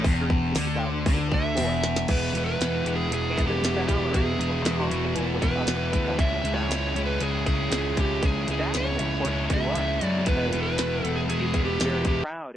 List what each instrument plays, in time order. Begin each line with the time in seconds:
0.04 picked electric bass E1, overdriven electric guitar E2, kick, open hi-hat
0.30 kick
0.55 picked electric bass D2, overdriven electric guitar D3, snare, open hi-hat
1.06 picked electric bass D2, overdriven electric guitar D3, kick, open hi-hat
1.32 electric slide guitar E5, kick
1.57 picked electric bass E1, overdriven electric guitar E2, snare, open hi-hat
1.84 snare
1.96 snare
2.08 picked electric bass E1, overdriven electric guitar E3 G#3 B3 E4, electric slide guitar B4, kick, closed hi-hat, crash
2.33 picked electric bass E1, overdriven electric guitar E3 G#3 B3 E4, closed hi-hat
2.46 electric slide guitar B4
2.59 picked electric bass E1, overdriven electric guitar E3 G#3 B3 E4, snare, closed hi-hat
2.84 picked electric bass E1, overdriven electric guitar E3 G#3 B3 E4, closed hi-hat
2.96 electric slide guitar G#4
3.10 picked electric bass E1, overdriven electric guitar E3 G#3 B3, closed hi-hat
3.14 overdriven electric guitar E4, electric slide guitar G#4
3.37 picked electric bass E1, overdriven electric guitar E3 G#3 B3 E4, kick, closed hi-hat
3.47 electric slide guitar G4
3.62 picked electric bass E1, overdriven electric guitar E3 G#3 B3 E4, snare, closed hi-hat
3.88 picked electric bass E1, overdriven electric guitar E3 G#3 B3 E4, electric slide guitar G4, kick, closed hi-hat
4.13 picked electric bass E1, overdriven electric guitar E3 G#3 B3 E4, electric slide guitar G#4, kick, closed hi-hat
4.38 picked electric bass E1, overdriven electric guitar E3 G#3 B3 E4, closed hi-hat
4.64 picked electric bass E1, overdriven electric guitar E3 G#3 B3 E4, snare, closed hi-hat
4.84 electric slide guitar F#4
4.90 picked electric bass E1, overdriven electric guitar E3 G#3 B3 E4, closed hi-hat
5.15 picked electric bass E1, overdriven electric guitar E3 G#3 B3 E4, closed hi-hat
5.42 picked electric bass E1, overdriven electric guitar E3 G#3 B3 E4, electric slide guitar B4, kick, closed hi-hat
5.67 picked electric bass E1, overdriven electric guitar E3 G#3 B3 E4, snare, closed hi-hat
5.93 picked electric bass D2, overdriven electric guitar E3 G#3 B3 E4, kick, closed hi-hat
6.19 picked electric bass C#2, overdriven electric guitar C#3 G#3 C#4 E4, electric slide guitar E5, kick, closed hi-hat
6.43 picked electric bass C#2, overdriven electric guitar C#3 G#3 C#4 E4, closed hi-hat
6.54 electric slide guitar C#5
6.69 picked electric bass C#2, overdriven electric guitar C#3 G#3 C#4 E4, snare, closed hi-hat
6.95 picked electric bass C#2, overdriven electric guitar C#3 G#3 C#4 E4, closed hi-hat
7.06 electric slide guitar B4
7.20 picked electric bass C#2, overdriven electric guitar C#3 G#3 C#4 E4, electric slide guitar G#4, closed hi-hat
7.46 picked electric bass C#2, overdriven electric guitar C#3 G#3 C#4 E4, electric slide guitar G#4, kick, closed hi-hat
7.71 picked electric bass C#2, overdriven electric guitar C#3 G#3 C#4 E4, snare, closed hi-hat
7.96 picked electric bass C#2, overdriven electric guitar C#3 G#3 C#4 E4, kick, closed hi-hat
8.00 electric slide guitar G4
8.22 picked electric bass C#2, overdriven electric guitar C#3 G#3 C#4 E4, electric slide guitar G#4, kick, closed hi-hat
8.48 picked electric bass C#2, overdriven electric guitar C#3 G#3 C#4 E4, electric slide guitar G#4, closed hi-hat
8.74 picked electric bass C#2, overdriven electric guitar C#3 G#3 C#4 E4, electric slide guitar C#5, snare, closed hi-hat
8.99 picked electric bass C#2, overdriven electric guitar C#3 G#3 C#4 E4, closed hi-hat
9.25 picked electric bass C#2, overdriven electric guitar C#3 G#3 C#4 E4, closed hi-hat
9.50 picked electric bass C#2, overdriven electric guitar C#3 G#3 C#4 E4, electric slide guitar E5, kick, closed hi-hat
9.75 picked electric bass C#2, overdriven electric guitar C#3 G#3 C#4 E4, closed hi-hat
10.01 picked electric bass F#2, overdriven electric guitar C#3 G#3 C#4 E4, closed hi-hat
10.06 electric slide guitar D5
10.26 picked electric bass E1, overdriven electric guitar E3 G#3 B3 E4, electric slide guitar B4, kick, closed hi-hat
10.52 picked electric bass E1, overdriven electric guitar E3 G#3 B3 E4, closed hi-hat
10.63 electric slide guitar B4
10.77 picked electric bass E1, overdriven electric guitar E3 G#3 B3 E4, snare, closed hi-hat
11.03 picked electric bass E1, overdriven electric guitar E3 G#3 B3 E4, closed hi-hat
11.16 electric slide guitar G#4
11.28 picked electric bass E1, overdriven electric guitar E3 G#3 B3 E4, electric slide guitar G#4, closed hi-hat
11.53 picked electric bass E1, overdriven electric guitar E3 G#3 B3 E4, kick, closed hi-hat
11.65 electric slide guitar G4
11.79 picked electric bass E1, overdriven electric guitar E3 G#3 B3 E4, snare, closed hi-hat
12.05 picked electric bass E1, overdriven electric guitar E3 G#3 B3 E4, electric slide guitar G4, kick, closed hi-hat